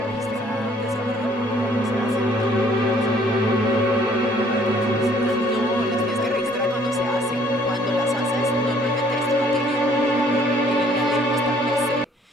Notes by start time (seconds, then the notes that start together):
Already playing: B3 A4 C#5
0.05 A2
0.34 A3
1.24 G4
1.34 F#4
6.33 B2
6.94 A4
7.39 D4